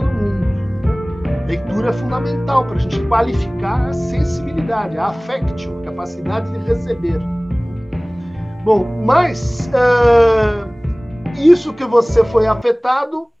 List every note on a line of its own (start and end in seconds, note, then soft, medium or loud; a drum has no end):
0.00 0.35 G1 medium
0.00 1.67 G2 medium
0.00 0.83 F3 medium
0.00 0.42 A#3 medium
0.00 1.62 A#3 medium
0.00 1.77 C4 medium
0.00 1.63 D#4 medium
0.00 1.63 F4 medium
0.00 1.64 G4 medium
0.00 1.64 C5 medium
0.00 0.81 C5 loud
0.00 kick loud
0.00 closed hi-hat medium
0.26 closed hi-hat medium
0.42 0.76 G2 loud
0.42 1.25 A#3 medium
0.42 kick medium
0.42 closed hi-hat loud
0.83 1.18 D#2 loud
0.83 2.92 F3 medium
0.83 1.24 A4 loud
0.83 kick loud
0.83 closed hi-hat medium
1.10 closed hi-hat medium
1.25 1.60 C2 loud
1.25 2.50 A#3 medium
1.25 1.70 D5 loud
1.25 snare loud
1.25 clap medium
1.25 closed hi-hat medium
1.50 closed hi-hat soft
1.64 2.01 A#1 loud
1.64 2.08 A#2 medium
1.64 3.70 A#3 medium
1.64 3.70 D4 medium
1.64 3.71 F4 medium
1.64 3.71 A5 medium
1.64 closed hi-hat medium
1.69 2.07 C5 loud
1.69 3.72 D5 medium
1.92 closed hi-hat medium
2.09 2.76 A#1 loud
2.09 3.75 A#2 medium
2.09 2.48 A#4 loud
2.09 closed hi-hat medium
2.33 closed hi-hat soft
2.50 4.59 A3 medium
2.50 2.90 A4 medium
2.50 closed hi-hat medium
2.75 kick medium
2.75 closed hi-hat medium
2.92 3.26 D2 loud
2.92 4.17 F3 medium
2.92 3.27 G4 medium
2.92 snare loud
2.92 clap medium
2.92 closed hi-hat loud
3.28 3.34 G4 medium
3.33 3.67 A#1 medium
3.33 3.86 D4 medium
3.33 4.55 F4 medium
3.33 kick medium
3.33 closed hi-hat medium
3.59 closed hi-hat medium
3.73 4.09 F1 loud
3.73 5.39 F3 medium
3.73 5.37 C4 medium
3.73 5.39 A4 medium
3.73 kick medium
3.73 closed hi-hat loud
3.78 5.40 E5 medium
4.17 4.84 E1 medium
4.17 5.00 E3 medium
4.17 kick loud
4.17 closed hi-hat medium
4.43 closed hi-hat medium
4.58 5.84 A3 medium
4.58 snare loud
4.58 clap medium
4.58 closed hi-hat medium
4.83 closed hi-hat soft
5.00 5.42 E3 medium
5.00 snare soft
5.00 open hi-hat medium
5.25 closed hi-hat medium
5.40 6.09 F2 medium
5.40 8.93 F3 medium
5.40 8.70 C4 medium
5.40 8.71 F4 medium
5.40 5.50 G#4 medium
5.40 kick loud
5.40 closed hi-hat medium
5.44 6.26 A4 medium
5.44 8.72 D5 medium
5.49 8.75 A4 medium
5.84 7.50 C4 medium
5.84 closed hi-hat medium
6.09 closed hi-hat soft
6.25 6.59 G2 medium
6.25 7.09 A4 medium
6.25 snare medium
6.25 closed hi-hat medium
6.67 7.01 F2 medium
6.67 7.93 D4 medium
6.67 kick medium
6.67 closed hi-hat medium
6.92 closed hi-hat soft
7.09 7.42 F3 medium
7.09 10.59 A4 medium
7.09 kick medium
7.09 closed hi-hat medium
7.51 7.84 A2 medium
7.51 8.34 C4 medium
7.51 kick medium
7.51 closed hi-hat medium
7.76 closed hi-hat soft
7.93 8.26 F2 medium
7.93 8.77 D4 medium
7.93 snare loud
7.93 closed hi-hat medium
8.18 closed hi-hat soft
8.34 8.68 A1 medium
8.34 8.86 C4 soft
8.34 closed hi-hat medium
8.59 closed hi-hat medium
8.73 9.43 A#1 medium
8.73 12.09 A#2 medium
8.73 12.04 A#3 medium
8.73 12.05 F4 medium
8.73 9.58 F4 medium
8.73 12.05 A4 medium
8.73 closed hi-hat medium
8.78 11.23 D5 medium
9.18 10.84 A3 medium
9.18 closed hi-hat medium
9.42 kick medium
9.42 closed hi-hat soft
9.59 9.93 A#1 medium
9.59 10.41 F4 medium
9.59 snare medium
9.59 closed hi-hat medium
10.01 10.43 D2 medium
10.01 11.25 D4 medium
10.01 kick medium
10.01 closed hi-hat medium
10.26 closed hi-hat soft
10.42 10.76 A#2 medium
10.42 12.09 F4 medium
10.42 kick medium
10.42 closed hi-hat medium
10.84 11.51 A#1 medium
10.84 11.67 A3 medium
10.84 kick medium
10.84 closed hi-hat medium
11.10 closed hi-hat soft
11.25 12.19 D4 medium
11.25 11.49 G5 medium
11.25 snare loud
11.25 closed hi-hat medium
11.50 11.90 F5 medium
11.50 closed hi-hat soft
11.67 12.51 A3 medium
11.67 closed hi-hat medium
11.91 12.31 D5 medium
11.91 closed hi-hat soft
12.05 12.62 A1 loud
12.05 12.62 A2 medium
12.05 12.62 A3 medium
12.05 12.62 E4 medium
12.05 12.62 G4 medium
12.05 kick medium
12.05 closed hi-hat medium
12.10 12.62 E4 medium
12.10 12.62 C#5 medium
12.51 12.62 G3 medium
12.51 closed hi-hat medium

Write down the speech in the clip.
do mundo. Né? Leitura é fundamental para a gente qualificar a sensibilidade, a affectio, a capacidade de receber. Né? Bom, mas uh, isso que você foi afetado